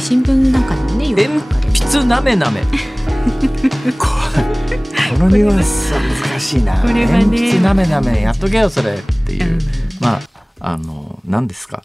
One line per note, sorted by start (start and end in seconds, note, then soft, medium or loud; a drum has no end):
0.00 0.54 D#3 medium
0.00 0.56 C#4 medium
0.00 0.58 F4 medium
0.00 0.56 F#4 medium
0.00 0.58 G#4 loud
0.10 closed hi-hat medium
0.25 kick loud
0.25 closed hi-hat medium
0.43 0.54 G1 medium
0.43 closed hi-hat medium
0.53 1.08 G#1 loud
0.53 1.41 G#2 medium
0.53 1.41 D#3 medium
0.53 1.42 B3 medium
0.53 1.42 C#4 medium
0.53 1.43 F#4 medium
0.53 kick loud
0.53 closed hi-hat medium
0.57 1.43 A#4 medium
0.76 closed hi-hat medium
0.88 closed hi-hat medium
1.05 closed hi-hat medium
1.19 snare loud
1.19 clap medium
1.19 closed hi-hat medium
1.38 closed hi-hat soft
1.51 2.28 F#1 loud
1.51 kick loud
1.51 snare soft
1.51 closed hi-hat medium
1.68 kick medium
1.68 closed hi-hat medium
1.80 2.68 G#2 medium
1.80 2.68 D#3 medium
1.80 2.69 B3 medium
1.80 2.69 C#4 medium
1.80 2.69 F#4 medium
1.80 closed hi-hat loud
1.85 2.70 A#4 medium
2.01 closed hi-hat soft
2.15 closed hi-hat medium
2.32 closed hi-hat soft
2.45 snare loud
2.45 clap loud
2.45 closed hi-hat medium
2.63 kick medium
2.63 closed hi-hat medium
2.78 closed hi-hat medium
2.96 3.07 D1 medium
2.96 closed hi-hat medium
3.07 3.60 D#1 loud
3.07 3.94 D#3 medium
3.07 3.95 C#4 medium
3.07 3.95 F4 medium
3.07 3.96 F#4 medium
3.07 kick loud
3.07 closed hi-hat medium
3.11 3.96 G#4 loud
3.28 closed hi-hat medium
3.41 closed hi-hat medium
3.58 closed hi-hat medium
3.72 snare loud
3.72 clap medium
3.72 closed hi-hat medium
3.91 closed hi-hat soft
4.04 4.81 D#1 medium
4.04 kick loud
4.04 closed hi-hat medium
4.23 closed hi-hat medium
4.34 5.21 D#3 medium
4.34 5.21 C#4 medium
4.34 5.22 F4 medium
4.34 5.22 F#4 medium
4.34 closed hi-hat loud
4.38 5.23 G#4 medium
4.54 closed hi-hat soft
4.68 closed hi-hat medium
4.85 closed hi-hat soft
4.98 snare loud
4.98 clap medium
4.98 closed hi-hat medium
5.15 kick medium
5.15 closed hi-hat medium
5.30 kick loud
5.30 closed hi-hat medium
5.48 5.59 G1 medium
5.48 closed hi-hat medium
5.58 6.13 G#1 loud
5.58 6.46 G#2 medium
5.58 6.46 D#3 medium
5.58 6.47 B3 medium
5.58 6.47 C#4 medium
5.58 6.48 F#4 medium
5.58 kick loud
5.58 closed hi-hat medium
5.62 6.48 A#4 medium
5.81 closed hi-hat medium
5.93 closed hi-hat medium
6.10 closed hi-hat soft
6.24 snare loud
6.24 clap loud
6.24 closed hi-hat medium
6.43 closed hi-hat soft
6.56 7.33 F#1 medium
6.56 kick loud
6.56 snare soft
6.56 closed hi-hat medium
6.73 kick medium
6.73 closed hi-hat medium
6.85 7.73 G#2 medium
6.85 7.73 D#3 medium
6.85 7.74 B3 medium
6.85 7.74 C#4 medium
6.85 7.75 F#4 medium
6.85 closed hi-hat loud
6.89 7.75 A#4 medium
7.07 closed hi-hat soft
7.21 closed hi-hat medium
7.38 closed hi-hat soft
7.51 snare loud
7.51 clap medium
7.51 closed hi-hat medium
7.68 kick medium
7.68 closed hi-hat medium
7.84 closed hi-hat medium
8.01 8.12 D1 medium
8.01 closed hi-hat medium
8.14 8.66 D#1 loud
8.14 kick loud
8.14 closed hi-hat medium
8.34 closed hi-hat medium
8.46 closed hi-hat medium
8.63 closed hi-hat medium
8.77 snare loud
8.77 clap loud
8.77 closed hi-hat medium
8.96 closed hi-hat soft
9.09 9.86 D#1 medium
9.09 kick loud
9.09 closed hi-hat medium
9.29 closed hi-hat medium
9.40 closed hi-hat loud
9.60 closed hi-hat soft
9.73 closed hi-hat medium
9.90 closed hi-hat soft
10.03 snare loud
10.03 clap medium
10.03 closed hi-hat medium
10.21 closed hi-hat medium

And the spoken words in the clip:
新聞なんかにもね、よく書かれます。鉛筆なめ なめ。このニュアンスは難しいな。これはね、鉛筆なめなめやっとけよそれっていう。うん、まああの何ですか？